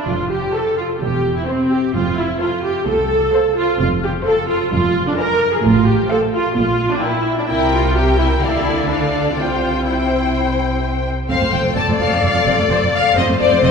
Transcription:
0.07 double bass section F1, cello section F2, viola section F4
0.31 viola section G4
0.54 violin section A4 C5 A5, viola section A4
0.77 viola section F4
1.01 double bass section E1, cello section E2, viola section G4
1.37 viola section E4
1.47 viola section C4, violin section C5 G5
1.71 viola section G4
1.94 double bass section F1, cello section F2, viola section F4
2.18 viola section E4
2.40 viola section F4, violin section A4 C5 F5
2.64 viola section G4
2.87 double bass section C2, cello section C2, viola section A4
3.33 violin section A4 C5 F5
3.57 viola section F4
3.80 double bass section F1, cello section F2, viola section F4
4.03 viola section G4
4.26 viola section A4, violin section A4 C5 F5
4.48 viola section F4
4.72 double bass section F1, cello section F2, viola section F4
5.07 viola section D4
5.17 viola section A#4, violin section B4 D5 G#5
5.54 viola section G#4
5.64 double bass section A1, cello section A2, viola section F4
5.87 viola section G4
6.10 viola section A4, violin section C5 F5 A5
6.34 viola section F4
6.56 double bass section A#1, cello section A#2, viola section F4
6.92 viola section D4
7.02 viola section E4, violin section A#4 G5
7.38 viola section D4
7.49 double bass section C2, cello section C3, viola section E4, violin section A#4 G5
7.72 viola section F4
7.95 viola section G4, violin section A#4 G5
8.19 viola section E4
8.41 double bass section D2, cello section D3, viola section E4, violin section A4 D5 F5
8.89 viola section D4, violin section A4 D5 F5
9.36 double bass section C2, cello section C3, viola section F4, violin section C5 G5
9.84 viola section E4, violin section C5 G5
11.29 double bass section F1, cello section F2, viola section C4 A4, violin section C5 F5
11.40 cello section F2, viola section A3
11.52 double bass section F1, cello section F2, viola section F3, violin section G5
11.65 cello section F2, viola section A3
11.76 double bass section F1, cello section F2, viola section C4, violin section D5 A5
11.88 cello section F2, viola section A3
11.99 double bass section F1, cello section F2, viola section F3, violin section F5
12.11 cello section F2, viola section C4
12.22 double bass section F1, cello section F2, viola section A3, violin section F5
12.34 cello section F2, viola section F3
12.46 double bass section F1, cello section F2, viola section C4
12.58 cello section F2, viola section A3, violin section D5
12.69 double bass section F1, cello section F2, viola section F3, violin section C5
12.81 cello section F2, viola section C4
12.94 violin section F5
13.16 double bass section F1, cello section F2, viola section C4, violin section C5 D#5
13.28 cello section F2, viola section A3
13.40 double bass section F1, cello section F2, viola section F3, violin section D5
13.51 cello section F2, viola section A3
13.62 double bass section F1, cello section F2, viola section C4, violin section D#5

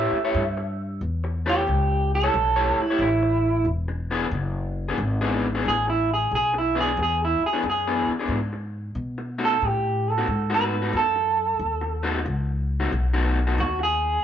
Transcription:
Already playing: clean electric guitar A3 E4 G4 C#5 E5
0.12 muted upright bass stroke
0.25 clean electric guitar A3 E4 G4 C#5
0.34 upright bass G2
0.57 muted clean electric guitar stroke
1.01 upright bass E2
1.24 muted clean electric guitar stroke
1.46 clean electric guitar A3 E4 G4 C#5
1.67 upright bass C#2, muted clean electric guitar stroke
2.15 clean electric guitar A4
2.24 clean electric guitar A3 E4 G4 C#5
2.34 upright bass B1, muted clean electric guitar stroke
2.56 clean electric guitar A3 E4 G4 C#5
2.76 muted upright bass stroke
2.81 clean electric guitar E4
2.90 clean electric guitar A3 E4 G4 C#5
2.99 upright bass A1, clean electric guitar E4
3.23 muted clean electric guitar stroke
3.65 upright bass E1
3.88 muted clean electric guitar stroke
4.11 clean electric guitar E3 B3 D4 G#4
4.31 upright bass F#1, muted clean electric guitar stroke
4.89 clean electric guitar E3 B3 D4 G#4
4.98 upright bass G#1, muted clean electric guitar stroke
5.21 clean electric guitar E3 B3 D4 G#4
5.55 clean electric guitar E3 B3 D4 G#4
5.66 upright bass A1, clean electric guitar G#4
5.88 clean electric guitar E4, muted clean electric guitar stroke
6.14 clean electric guitar G#4
6.31 upright bass B1, clean electric guitar G#4
6.54 muted clean electric guitar stroke
6.58 clean electric guitar E4
6.75 clean electric guitar E3 B3 D4 G#4
6.80 clean electric guitar G#4
6.97 upright bass E2, muted clean electric guitar stroke
7.03 clean electric guitar G#4
7.25 clean electric guitar E4
7.41 muted upright bass stroke
7.46 clean electric guitar G#4
7.53 clean electric guitar E3 B3 D4 G#4
7.63 upright bass F#2, muted clean electric guitar stroke
7.70 clean electric guitar G#4
7.87 clean electric guitar E3 B3 D4 G#4
8.07 muted upright bass stroke
8.19 clean electric guitar E3 B3 D4 G#4
8.28 upright bass G#2
8.53 muted clean electric guitar stroke
8.95 upright bass B2
9.18 muted clean electric guitar stroke
9.38 clean electric guitar B2 A3 D#4 F#4
9.45 clean electric guitar A4
9.62 upright bass A2, muted clean electric guitar stroke
9.66 clean electric guitar G4
10.10 clean electric guitar A4
10.18 clean electric guitar B2 A3 D#4 F#4
10.28 upright bass G#2, muted clean electric guitar stroke
10.50 clean electric guitar B2 A3 D#4 F#4
10.54 clean electric guitar B4
10.82 clean electric guitar B2 A3 D#4 F#4
10.93 upright bass F#2, clean electric guitar A4
11.16 muted clean electric guitar stroke
11.59 upright bass D#2
11.81 muted clean electric guitar stroke
12.03 clean electric guitar B2 A3 D#4 F#4
12.25 upright bass C#2, muted clean electric guitar stroke
12.80 clean electric guitar B2 A3 D#4 F#4
12.92 upright bass B1, muted clean electric guitar stroke
13.13 clean electric guitar B2 A3 D#4 F#4
13.47 clean electric guitar B2 A3 D#4 F#4
13.58 upright bass D#2, clean electric guitar F#4
13.79 clean electric guitar G#4, muted clean electric guitar stroke

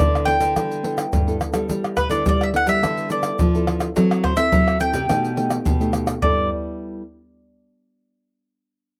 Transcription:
Already playing: nylon-string guitar B3 E4 A4, mandolin D5
0.00 nylon-string guitar D3, pandeiro, shaker, surdo
0.15 pandeiro, tamborim, shaker
0.25 nylon-string guitar B3 E4 A4, mandolin G5, pandeiro
0.40 nylon-string guitar D3, pandeiro, shaker
0.56 nylon-string guitar D3 G3, pandeiro, tamborim, shaker, surdo
0.71 pandeiro, shaker
0.83 nylon-string guitar B3 E4 A4, pandeiro
0.98 pandeiro, tamborim, shaker
1.13 nylon-string guitar G2 D3, pandeiro, shaker, surdo
1.27 nylon-string guitar B3 E4 A4, pandeiro, shaker
1.41 pandeiro, tamborim, shaker
1.52 nylon-string guitar G3 B3 E4 A4, pandeiro, tamborim, shaker
1.69 nylon-string guitar G3, pandeiro, shaker, surdo
1.84 pandeiro, tamborim, shaker
1.97 mandolin B4, pandeiro, tamborim, shaker, surdo
2.09 nylon-string guitar D3 B3 E4 A4, mandolin D5, pandeiro, shaker
2.26 nylon-string guitar D3 G3, mandolin D5, pandeiro, shaker, surdo
2.41 mandolin E5, pandeiro, tamborim, shaker
2.53 nylon-string guitar B3 E4 A4, mandolin F#5, pandeiro
2.67 nylon-string guitar G3, mandolin E5, pandeiro, shaker
2.82 nylon-string guitar D3 G3 B3 E4 A4, pandeiro, tamborim, shaker, surdo
2.97 pandeiro, shaker
3.10 nylon-string guitar B3 E4 A4, mandolin D5, pandeiro, shaker
3.23 pandeiro, tamborim, shaker
3.39 nylon-string guitar D3 F3, pandeiro, shaker, surdo
3.54 nylon-string guitar B3 E4 A4, pandeiro, shaker
3.67 pandeiro, tamborim
3.80 pandeiro, tamborim, shaker
3.96 nylon-string guitar F#3 C4 E4 A4, pandeiro, shaker, surdo
4.11 pandeiro, tamborim, shaker
4.24 mandolin C5, pandeiro, tamborim, surdo
4.36 nylon-string guitar C4 E4 A4, mandolin E5, pandeiro, shaker
4.52 nylon-string guitar F#3, pandeiro, shaker, surdo
4.68 pandeiro, tamborim, shaker
4.79 nylon-string guitar C4 E4 A4, mandolin G5, pandeiro, shaker
4.93 nylon-string guitar C3, pandeiro, shaker
5.09 nylon-string guitar B2 A3 D#4 G4, pandeiro, tamborim, shaker, surdo
5.25 pandeiro, shaker
5.36 nylon-string guitar A3 D#4 G4, pandeiro
5.50 pandeiro, tamborim, shaker
5.65 nylon-string guitar B2, pandeiro, shaker, surdo
5.80 nylon-string guitar A3 D#4 G4, pandeiro, shaker
5.93 pandeiro, tamborim, shaker
6.07 pandeiro, tamborim, shaker
6.22 nylon-string guitar G2 G3 B3 E4 A4, mandolin D5, surdo

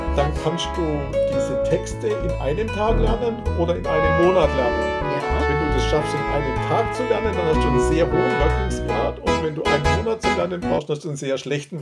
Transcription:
Already playing: steel-string acoustic guitar E3 G#3 C#4 E4, trumpet C#4 E4, cuban tres E4
0.07 upright bass C#2
0.17 trumpet C#4 F#4
0.35 upright bass C#3, steel-string acoustic guitar E3 G#3 C#4 E4, trumpet C#4 E4, cuban tres G#4
0.55 muted steel-string acoustic guitar stroke
0.65 upright bass C#2
0.74 cuban tres E4
0.94 steel-string acoustic guitar E3 G#3 C#4 E4
1.03 upright bass G#1
1.13 cuban tres C#5
1.32 upright bass A1, steel-string acoustic guitar E3 A3 C#4 E4, cuban tres C#4
1.52 steel-string acoustic guitar A3 C#4 E4
1.61 upright bass A1
1.71 cuban tres A4
1.91 upright bass A2, steel-string acoustic guitar A3 C#4 E4
2.10 cuban tres C#4, muted steel-string acoustic guitar stroke
2.20 upright bass A1
2.29 cuban tres E4
2.49 steel-string acoustic guitar E3 A3 C#4 E4
2.59 upright bass F#1
2.68 cuban tres B4
2.88 upright bass E1, steel-string acoustic guitar B2 E3 G#3 B3 E4
3.07 steel-string acoustic guitar E3 G#3 B3 E4, cuban tres G#4
3.17 upright bass E1
3.46 upright bass E2, steel-string acoustic guitar E3 G#3 B3 E4, cuban tres B4
3.65 muted steel-string acoustic guitar stroke
3.75 upright bass E1
3.84 cuban tres G#4, trumpet G#4 C#5
4.03 upright bass E2, steel-string acoustic guitar E3 G#3 B3 E4
4.23 upright bass D2, cuban tres E5
4.42 upright bass D2, steel-string acoustic guitar D3 F#3 A3 D4 E4, cuban tres E4, trumpet A4 D5
4.62 steel-string acoustic guitar F#3 A3 D4 E4
4.71 upright bass D2
4.82 cuban tres D5
5.00 upright bass D3, steel-string acoustic guitar F#3 A3 D4 E4, trumpet G#4 B4
5.20 cuban tres E4, trumpet F#4 A4, muted steel-string acoustic guitar stroke
5.30 upright bass D2
5.39 trumpet F#4 A4, cuban tres A4
5.59 steel-string acoustic guitar F#3 A3 D4 E4
5.69 upright bass A1
5.78 cuban tres A4
5.98 upright bass A1, steel-string acoustic guitar E3 A3 C#4 E4, trumpet E4 G#4
6.17 steel-string acoustic guitar A3 C#4 E4, cuban tres E4
6.27 upright bass A1
6.37 trumpet E4 A4
6.56 upright bass A2, cuban tres A3, steel-string acoustic guitar A3 C#4 E4, trumpet E4 G#4
6.75 muted steel-string acoustic guitar stroke
6.85 upright bass A1
6.95 cuban tres E4, trumpet E4 A4
7.14 steel-string acoustic guitar E3 A3 C#4 E4
7.24 upright bass E2
7.33 trumpet F#4 A4, cuban tres B4
7.52 upright bass B1, steel-string acoustic guitar B2 F#3 B3 D#4 F#4, cuban tres B3, trumpet F#4 B4
7.72 steel-string acoustic guitar F#3 B3 D#4 F#4
7.82 upright bass B1
7.91 cuban tres F#4
8.11 upright bass B2, steel-string acoustic guitar F#3 B3 D#4 F#4, trumpet F#4 A4
8.30 cuban tres B3, muted steel-string acoustic guitar stroke
8.40 upright bass B1
8.50 cuban tres D#4
8.68 steel-string acoustic guitar F#3 B3 D#4 F#4
8.79 upright bass B1
8.88 trumpet E4 G#4, cuban tres B4
9.26 upright bass E2, steel-string acoustic guitar G#3 B3 E4, trumpet E4 G#4, cuban tres E4 G#4 B4
9.65 upright bass E2, steel-string acoustic guitar G#3 B3 E4, trumpet E4 G#4, cuban tres E4 G#4 B4
9.84 upright bass E2, steel-string acoustic guitar G#3 B3 E4, cuban tres E4 G#4 B4, trumpet E4 G#4
10.23 upright bass E2, steel-string acoustic guitar G#3 B3 E4, cuban tres E4 G#4 B4, trumpet E4 G#4
10.61 upright bass A1, steel-string acoustic guitar E3 B3 C#4 E4, trumpet C#4 F#4, cuban tres E4

